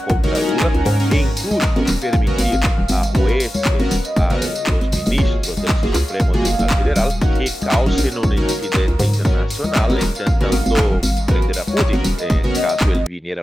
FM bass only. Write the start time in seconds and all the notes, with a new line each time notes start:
0.10 C#2
0.74 C#2
0.86 G#2
1.76 G#1
1.88 D#1
2.38 G#1
2.52 G#1
2.78 D#1
2.89 G#1
3.80 G#1
3.91 D#1
4.16 F#1
4.67 B1
4.81 G#1
5.07 F#1
5.83 F#1
5.94 C#2
6.45 F#1
6.59 F#1
6.85 C#2
6.96 D#1
7.86 D#1
7.98 A#1
8.23 C#2
8.88 C#2
8.99 G#2
9.90 G#1
10.01 D#1
10.52 G#1
10.66 G#1
10.91 D#1
11.03 G#1
11.93 G#1
12.04 D#1
12.30 F#1
12.81 B1
12.95 G#1